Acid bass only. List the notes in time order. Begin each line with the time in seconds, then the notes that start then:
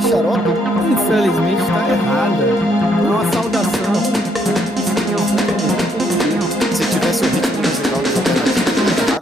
0.04 C4
0.14 F3
0.35 F#3
0.45 F3
0.66 C4
0.76 F#3
0.96 G#3
1.07 D#3
1.27 C4
1.38 F3
1.58 F#3
1.68 F3
1.89 C4
1.99 F#3
2.20 G#3
2.30 D#3
2.51 C4
2.61 F3
2.81 F3
2.92 F3
3.02 F#4
3.12 F3
3.22 F3
3.33 F3
3.53 C4
3.64 F#3
3.84 G#3
3.94 D#3
4.15 C4
4.25 F3
4.46 F#3
4.56 F3
4.77 C4
4.87 F#3
5.07 G#3
5.18 D#3
5.38 C4
5.48 F3
5.69 F#3
5.79 F3
6.00 C4
6.10 F#3
6.31 G#3
6.41 D#3
6.61 C4
6.72 F3
6.92 F#3
7.03 F3
7.23 C4
7.33 F#3
7.54 G#3
7.64 D#3
7.85 C4
7.95 F3
8.16 F#3
8.26 F3
8.46 C4
8.57 F#3
8.77 G#3
8.88 D#3
9.08 C4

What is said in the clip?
xarope? Infelizmente está errada, cara. É uma saudação, né? Que significa energia positiva. Se tivesse um ritmo musical nas alternativas, ia errar